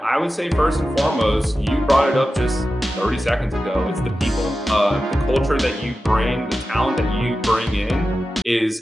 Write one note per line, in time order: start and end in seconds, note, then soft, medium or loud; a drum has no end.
0.51 0.61 C#2 loud
0.51 1.18 G#3 medium
0.51 1.18 C#4 medium
0.51 1.18 D#4 medium
0.51 1.18 F4 medium
0.51 kick loud
0.75 0.84 C#2 loud
0.86 0.96 C#2 medium
0.98 1.07 C#2 loud
0.98 snare loud
1.21 1.31 C#2 loud
1.21 kick medium
1.32 1.42 C#2 loud
1.44 kick medium
1.56 1.65 C#2 medium
1.67 1.77 C#2 loud
1.67 1.84 G#3 medium
1.67 1.84 C#4 medium
1.67 1.84 D#4 medium
1.67 1.84 F4 medium
1.67 kick medium
1.90 2.00 C#2 loud
1.90 2.23 G#3 medium
1.90 2.23 C#4 medium
1.90 2.23 D#4 medium
1.90 2.23 F4 medium
1.90 snare loud
2.13 2.23 C#3 medium
2.36 2.46 B1 loud
2.36 3.03 F#3 medium
2.36 3.03 B3 medium
2.36 3.03 D#4 medium
2.36 3.03 F#4 medium
2.36 kick loud
2.59 2.69 B1 loud
2.71 2.80 B1 loud
2.82 2.92 B1 loud
2.82 snare loud
3.06 3.15 B1 medium
3.17 3.27 B1 loud
3.28 kick medium
3.40 3.50 B1 medium
3.52 3.61 B1 loud
3.52 3.68 F#3 medium
3.52 3.68 B3 medium
3.52 3.68 D#4 medium
3.52 3.68 G#4 medium
3.75 3.84 B1 medium
3.75 4.08 F#3 medium
3.75 4.08 B3 medium
3.75 4.08 D#4 medium
3.75 4.08 F#4 medium
3.75 high tom medium
3.86 mid tom medium
3.98 4.07 B1 medium
3.98 mid tom medium
4.09 floor tom medium
4.21 4.30 C#2 loud
4.21 4.71 G#3 medium
4.21 4.71 C#4 medium
4.21 4.71 D#4 medium
4.21 4.71 F4 medium
4.21 kick loud
4.21 crash medium
4.44 4.54 C#3 loud
4.67 4.77 C#2 loud
4.67 snare loud
4.90 5.00 C#2 loud
4.90 4.98 G#3 medium
4.90 4.98 C#4 medium
4.90 4.98 D#4 medium
4.90 4.98 F4 medium
5.02 5.68 G#3 medium
5.02 5.68 C#4 medium
5.02 5.68 D#4 medium
5.02 5.68 F4 medium
5.13 5.23 C#2 loud
5.13 kick medium
5.36 5.46 C#3 loud
5.36 kick medium
5.59 5.69 C#2 loud
5.59 snare loud
5.82 5.92 C#2 medium
6.05 6.15 B1 loud
6.05 6.55 F#3 medium
6.05 6.55 B3 medium
6.05 6.55 D#4 medium
6.05 6.55 F#4 medium
6.05 kick loud
6.29 6.38 B2 loud
6.52 6.61 B1 loud
6.52 snare loud
6.75 6.84 B1 loud
6.75 6.83 F#3 medium
6.75 6.83 B3 medium
6.75 6.83 D#4 medium
6.75 6.83 F#4 medium
6.86 7.53 F#3 medium
6.86 7.53 B3 medium
6.86 7.53 D#4 medium
6.86 7.53 F#4 loud
6.98 7.07 B1 loud
6.98 kick medium
7.21 7.30 B2 loud
7.44 7.54 B1 loud
7.44 snare loud
7.67 7.77 B1 loud
7.67 kick medium
7.90 8.00 F#1 loud
7.90 8.40 F#3 medium
7.90 8.40 A#3 medium
7.90 8.40 C#4 medium
7.90 8.40 F#4 medium
7.90 kick loud
8.13 8.23 F#2 loud
8.36 8.42 F#1 loud
8.36 snare loud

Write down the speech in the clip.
I would say first and foremost, you brought it up just 30 seconds ago. It's the people, um, the culture that you bring, the talent that you bring in is